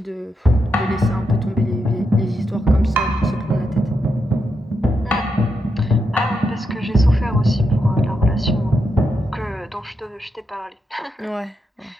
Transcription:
0.46 taiko, taiko low-mid, taiko high
0.74 taiko rim, taiko high
0.88 taiko high
1.02 taiko low-mid, taiko high
1.29 taiko low-mid, taiko high
1.44 taiko high
1.57 taiko low-mid, taiko high
1.71 taiko low-mid
1.85 taiko low-mid, taiko high
1.99 taiko high
2.13 taiko low-mid, taiko high
2.41 taiko high
2.54 taiko high
2.67 taiko, taiko mid, taiko high
2.96 taiko rim
3.08 taiko high
3.22 taiko mid, taiko high
3.49 taiko mid, taiko high
3.62 taiko high
3.76 taiko mid, taiko high
3.91 taiko mid
4.03 taiko mid, taiko high
4.17 taiko high
4.31 taiko mid, taiko high
4.71 taiko high
4.84 taiko, taiko low-mid, taiko high
5.11 taiko rim, taiko high
5.24 taiko high
5.38 taiko low-mid, taiko high
5.65 taiko high
5.78 taiko low-mid, taiko high
5.91 taiko low-mid, taiko high
6.17 taiko rim, taiko high
6.30 taiko high
6.43 taiko high
6.69 taiko high
6.82 taiko high
6.94 taiko, taiko low-mid, taiko mid, taiko high
7.08 taiko low-mid, taiko mid
7.20 taiko high
7.33 taiko low-mid, taiko mid, taiko high
7.46 taiko low-mid, taiko mid, taiko high
7.59 taiko low-mid, taiko mid
7.71 taiko low-mid, taiko mid, taiko high
7.84 taiko low-mid, taiko mid, taiko high
7.97 taiko low-mid, taiko mid, taiko high
8.22 taiko, taiko low-mid, taiko mid, taiko high
8.35 taiko high
8.47 taiko low-mid, taiko mid, taiko high
8.72 taiko low-mid, taiko mid, taiko high
8.85 taiko high
8.97 taiko, taiko low-mid, taiko mid, taiko high

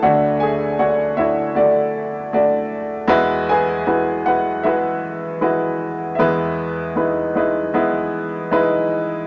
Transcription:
0.03 D2 D3 A3 D4 F#4 A4 C#5 F#5
0.40 G#4 G#5
0.79 A3 D4 F#4 C#5 F#5
1.17 A3 D4 E4 F#4 C#5 E5
1.55 A3 D4 F#4 D5
1.59 F#4 A4
2.33 A3 D4 F#4 D5
3.08 E2 E3 G#3 E4 F#4 B4
3.49 G#4 B4 G#5
3.87 G#3 E4 F#4 B4
4.26 G#3 E4 F#4 B4 F#5
4.63 G#3 E4 F#4 G#4 B4 E5
5.41 G#3 E4 F#4 B4
6.15 G#3 B3 E5
6.19 E2 E3 E4 G#4 B4
6.96 G#3 D#4 E4 B4
7.35 G#3 D#4 E4 B4
7.74 G#3 B3 E4 B4
8.51 G#3 D#4 E4 B4

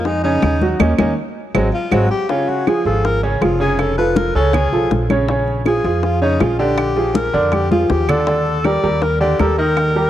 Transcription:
Already playing: F2
0.05 G#3 D#4 G#4, high bongo, high conga
0.24 C#3 C#4 D#4, high conga
0.43 D#2, high bongo, low bongo, high conga, claves
0.62 F#3 F#4, high conga
0.80 D#2 A#3 C#4 D#4, low bongo, high conga, claves
0.99 D#2 A#3 C#4 D#4, low bongo, high conga, claves
1.55 G#1 F#3 G#3 C4, low bongo, high conga, claves
1.74 F4
1.92 G#1 F#3 G#3 C4 F#4, low bongo, high conga, claves
2.11 G4
2.29 C#3 C#4 F4 C#5, high bongo, high conga
2.48 F#4, high conga
2.67 F3 F4 G#4, high bongo, high conga, claves
2.85 G#1 F3 F4 G#4 A4, high conga
3.05 A#4, high bongo, high conga
3.23 C#3 C#4 C#5, high conga
3.41 F1 F3 F4 G#4, high bongo, low bongo, high conga, claves
3.60 C#3 C#4 G#4 C#5, high conga
3.79 A4, high bongo, high conga, claves
3.98 F3 F4 A4 B4, high bongo, high conga
4.16 A#4, high bongo, high conga
4.35 C#2 C#3 C#4 A4 C#5
4.53 G#4, high bongo, high conga, low conga, claves
4.72 B1 F3 F4 A4, high bongo, high conga
4.91 A#1, high bongo, low bongo, high conga
5.10 C#3 C#4 C#5, high bongo, high conga, claves
5.28 C#3 C#4 C#5, high bongo, high conga
5.48 high conga
5.65 F3 F4 G#4, high bongo, high conga, claves
5.84 F2 F3 F4 G#4, high conga
6.03 F4, high bongo, high conga
6.21 C#3 C#4 D#4 C#5, high conga
6.40 A#1 F3 F4 G#4, high bongo, low bongo, high conga, claves
6.59 D3 D4 G4 D5, high conga
6.77 high bongo, high conga, claves
6.96 F3 F4 G#4, high bongo, high conga
7.15 A#4, high bongo, high conga
7.34 F2 D3 D4 D5
7.52 G4, high bongo, high conga, claves
7.71 F3 F4 G#4, high bongo, high conga
7.90 D#2 G4, high bongo, low bongo
8.09 D3 D4 A4 D5, high bongo, low conga, claves
8.27 D3 D4 D5, high bongo, high conga
8.47 high conga
8.65 G3 G4 A#4 D5, high bongo, high conga, claves
8.84 D#2 G3 G4 A#4, high conga
9.02 A#4, high bongo, high conga
9.21 D3 D4 G4 D5, high conga
9.39 D#2 G3 G4 A4 A#4, high bongo, low bongo, high conga, claves
9.58 D#3 D#4 A#4 D#5, high conga
9.77 high bongo, high conga, claves
9.96 G3 G4 A#4, high bongo, high conga

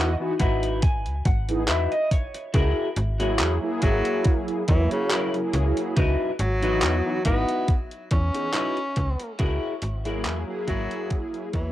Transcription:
Already playing: E2 E3 B3 F#4 D#5
0.20 E3 B3 D#4 F#4
0.39 G#1 D#4 E4 F#4 B4 F#5, kick, closed hi-hat
0.63 closed hi-hat
0.82 G#5, kick, closed hi-hat
1.06 C#2, closed hi-hat
1.25 G#1 F#5, muted clean electric guitar stroke, kick, closed hi-hat
1.48 E3 B3 D#4 G#4, closed hi-hat
1.67 E2 D#4 E4 F#4 B4 E5, clap, closed hi-hat
1.92 D#5, closed hi-hat
2.11 C#5, muted clean electric guitar stroke, kick, closed hi-hat
2.34 muted clean electric guitar stroke, closed hi-hat
2.54 C#2 E4 F#4 G#4 A#4, kick, closed hi-hat
2.96 G#1, closed hi-hat
3.20 F#3 A#3 E4 F#4 G#4 C#5, closed hi-hat
3.39 E2, clap, closed hi-hat
3.61 F#3 A#3 E4 G#4
3.82 G#1 F#3 E4 F#4 G#4 A#4, kick, closed hi-hat
4.05 closed hi-hat
4.25 kick, closed hi-hat
4.48 closed hi-hat
4.67 E2 E3 F#3 A#3 E4 C#5, muted clean electric guitar stroke, kick, closed hi-hat
4.91 C#3, closed hi-hat
5.10 E4 F#4 G#4 A#4, clap, closed hi-hat
5.34 F#3 A#3 E4 G#4, closed hi-hat
5.53 C#2, muted clean electric guitar stroke, closed hi-hat
5.77 muted clean electric guitar stroke, closed hi-hat
5.96 C#2 D#4 E4 F#4 B4, kick, closed hi-hat
6.39 G#1 F#3, closed hi-hat
6.62 E3 B3 D#4 E4 F#4 B4 D#5, closed hi-hat
6.82 E2, clap, closed hi-hat
7.05 E3 B3 D#4 F#4
7.25 G#1 B3 D#4 E4 F#4 B4, kick, closed hi-hat
7.49 closed hi-hat
7.68 kick, closed hi-hat
7.91 closed hi-hat
8.11 E2 C#4, muted clean electric guitar stroke, kick, closed hi-hat
8.33 E3 B3 D#4 G#4, closed hi-hat
8.53 D#4 E4 F#4 B4, clap, closed hi-hat
8.77 closed hi-hat
8.96 C#2, muted clean electric guitar stroke, kick, closed hi-hat
9.20 muted clean electric guitar stroke, closed hi-hat
9.39 C#2 E4 F#4 G#4 A#4, kick, closed hi-hat
9.82 G#1, closed hi-hat
10.05 F#3 A#3 E4 F#4 G#4 A#4, closed hi-hat
10.25 E2, clap, closed hi-hat
10.47 F#3 A#3 E4 G#4
10.67 G#1 F#3 E4 F#4 G#4 A#4, kick, closed hi-hat
10.91 closed hi-hat
11.10 kick, closed hi-hat
11.34 closed hi-hat
11.52 E2 E3 F#3 A#3 E4 C#5, muted clean electric guitar stroke, kick, closed hi-hat

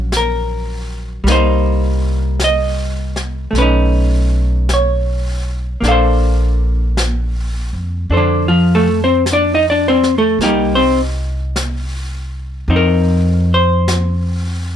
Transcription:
Already playing: A#1 D#3 F#3 C#4 F4
0.12 brush sweep, snare, hi-hat pedal
0.17 A#4
1.24 C2 G3 A#3, brush sweep, snare
1.30 D#4 C5
2.40 brush sweep, snare, hi-hat pedal
2.44 D#5
3.16 snare
3.51 B1 A3
3.55 C#4 B4, brush sweep, snare
3.62 D#4
4.69 brush sweep, snare, hi-hat pedal
4.74 C#5
5.81 A#1 A#3, brush sweep, snare
5.85 D4 A4 F5
5.91 C5
6.97 brush sweep, snare, hi-hat pedal
7.73 F2
8.10 F2 D4 A4 C5, brush sweep
8.17 D3 D4
8.48 F3 F4
8.75 A3 A4
9.04 C4 C5
9.26 brush sweep, snare, hi-hat pedal
9.33 D4 D5
9.54 D#4 D#5
9.70 D4 D5
9.88 C4 C5
10.03 snare
10.18 A3 A4
10.38 C2 A#3, brush sweep, snare
10.43 G3 D#4 G4
10.75 C4 C5
11.56 brush sweep, snare, hi-hat pedal
12.68 F2 F3 C4 D#4, brush sweep
12.76 A#4
13.54 C5
13.88 brush sweep, snare, hi-hat pedal

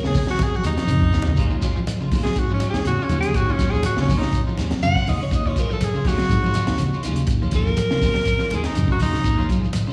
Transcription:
0.03 D#2 C#3 G#4, snare, shekere
0.15 G#4, kick, snare, open hi-hat, high conga, low conga, shekere
0.27 F#3 F#4, snare, shekere
0.39 kick, snare, closed hi-hat, high conga, shekere
0.44 G#4
0.52 F3, shekere
0.56 F#4, high conga
0.64 D#2 D#4, closed hi-hat, low conga, shekere
0.73 low conga
0.77 D#3, snare, closed hi-hat, shekere
0.82 high conga
0.87 F2 C#3, closed hi-hat, shekere
0.99 kick, low conga, shekere
1.13 D#2 D#3, snare, shekere
1.22 low conga, shekere
1.27 C#3, floor tom, low conga
1.36 D#2 F#3 G#3 C#4 F4, kick, closed hi-hat, shekere
1.50 D#3 G#3 C#4 F4, shekere
1.62 F#3 G#3 C#4 F4, kick, snare, closed hi-hat, shekere
1.76 F3, shekere
1.87 closed hi-hat, high conga, shekere
2.00 C#3 G#3 F4, muted clean electric guitar stroke, shekere
2.11 D#2 F#3 G#3 C#4 F4, kick, open hi-hat, high conga, low conga, shekere
2.23 F#3 G#4, muted fingered electric bass stroke, snare, shekere
2.36 G#2 F#4, kick, closed hi-hat, shekere
2.49 F3 G#3 C#4 F4, shekere
2.54 C#4
2.60 F#3 G#3 C#4, muted clean electric guitar stroke, closed hi-hat, high conga, shekere
2.70 D#2 D#3 G#4
2.74 snare, closed hi-hat, shekere
2.85 D#2 C#3 F#4, closed hi-hat, high conga, shekere
2.98 G#3 F4, muted clean electric guitar stroke, muted fingered electric bass stroke, shekere
3.04 C#4
3.09 D#2 D#3 F#3 G#3 C#4 F4, closed hi-hat, high conga, low conga, shekere
3.20 C#3 G#4, closed hi-hat
3.26 shekere
3.34 F#4, kick, closed hi-hat, shekere
3.47 D#3 G#3 C#4 F4, shekere
3.52 C#4
3.58 D#2 F#3 G#3 C#4 F4, kick, snare, closed hi-hat, shekere
3.71 D#2 F3 G#4, shekere
3.83 F#4, closed hi-hat, high conga, low conga, shekere
3.97 D#2 C#3 G#3 C#4 F4, snare, shekere
4.09 F#3 G#3 C#4 F4, kick, open hi-hat, high conga, low conga, shekere
4.18 F#3 D#4, snare
4.23 high conga, shekere
4.33 kick, closed hi-hat, shekere
4.47 F3 G#3 C#4 F4, shekere
4.57 D#2 F#3 G#3 C#4, muted clean electric guitar stroke, snare, closed hi-hat, high conga, shekere
4.71 D#3, snare, closed hi-hat, shekere
4.82 F#2 C#3 F#5, closed hi-hat, high conga, shekere
4.95 G#3 C#4 F4, kick, snare, shekere
5.07 D#2 D#3 F#3 G#3 C#4 F4 D#5, open hi-hat, high conga, low conga, shekere
5.21 C#3 C#5, shekere
5.31 D#2 D#5, kick, closed hi-hat, shekere
5.46 G#3 C#4 F4 C#5, muted clean electric guitar stroke, shekere
5.56 F#3 G#3 C#4 F4, kick, closed hi-hat, shekere
5.60 A#4
5.70 F3 A4, shekere
5.81 G#4, closed hi-hat, high conga, low conga, shekere
5.94 C#3 G#3 C#4 F4, shekere
6.05 D#2 F#3 G#3 C#4 F4 F#4, kick, open hi-hat, high conga, low conga, shekere
6.18 F#3, muted fingered electric bass stroke, snare, shekere
6.29 G#2, kick, closed hi-hat, shekere
6.43 F3 G#3 C#4 F4, high conga, shekere
6.54 F#3 G#3 C#4 F4, closed hi-hat, high conga, low conga, shekere
6.67 D#2 D#3, snare, closed hi-hat, shekere
6.78 D#2 C#3, closed hi-hat, high conga, shekere
6.93 G#3 C#4 F4, muted fingered electric bass stroke, shekere
7.03 D#2 D#3 F#3 G#3 C#4 F4, closed hi-hat, low conga, shekere
7.16 C#3, closed hi-hat, shekere
7.27 kick, closed hi-hat, shekere
7.42 D#3 G#3 C#4 F4, high conga, shekere
7.51 D#2 F#3 G#3 C#4 F4, kick, closed hi-hat, shekere
7.56 A#4
7.67 D#2 F3, shekere
7.77 closed hi-hat, high conga, shekere
7.91 D#2 C#3 G#3 C#4 F4, snare, shekere
8.01 F#3 G#3 C#4 F4, kick, open hi-hat, high conga, low conga, shekere
8.14 F#3, snare, high conga, shekere
8.25 kick, closed hi-hat, shekere
8.39 F3 G#3 C#4 F4, snare, shekere
8.50 D#2 F#3 G#3 C#4 F4, closed hi-hat, high conga, low conga, shekere
8.55 G#4
8.63 D#3 D#4, snare, closed hi-hat, shekere
8.74 F#2 C#3, closed hi-hat, high conga, shekere
8.88 G#3 C#4 F4 F#4, kick, shekere
8.99 D#2 D#3 F#3 G#3 C#4 D#4 F4, open hi-hat, high conga, low conga, shekere
9.13 C#3, snare, shekere
9.17 muted fingered electric bass stroke
9.24 D#2, kick, closed hi-hat, shekere
9.38 D#3 G#3 C#4 F4, high conga, shekere
9.49 F#3 G#3 C#4 F4, kick, closed hi-hat, shekere
9.62 F3, shekere
9.73 closed hi-hat, high conga, low conga, shekere
9.87 C#3 G#3 C#4 F4

